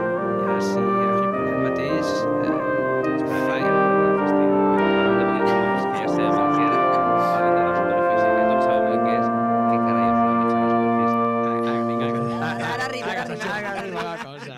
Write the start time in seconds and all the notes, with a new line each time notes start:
Already playing: F3 C5
0.18 A#2 G3 D5
0.47 G2 A#4
0.75 A#2 D5
1.05 A#2
1.32 D#2 C3 D#5
1.62 F2
1.89 G2 D#3 C5
2.18 A#2 D3
2.46 C3 D#3 C5
2.53 D5
2.60 C5
2.75 C3
3.03 C3 D#3 D#5
3.31 C5
3.60 D#3 G3 C4 G4
3.90 D#3
4.17 D3 G3 D4 A#4
4.48 C3 A4
4.77 G2 E4 A#4
5.08 A#2 G4
5.39 A#2 G3 G4 A#4
5.72 C3
6.03 D3 F3 F4 D5
6.37 D3
6.69 C3 F3
7.05 A#2
7.39 F2 C5
7.76 G2
8.11 A2 A3
8.51 C3
8.90 A#2 A#3 F4 D5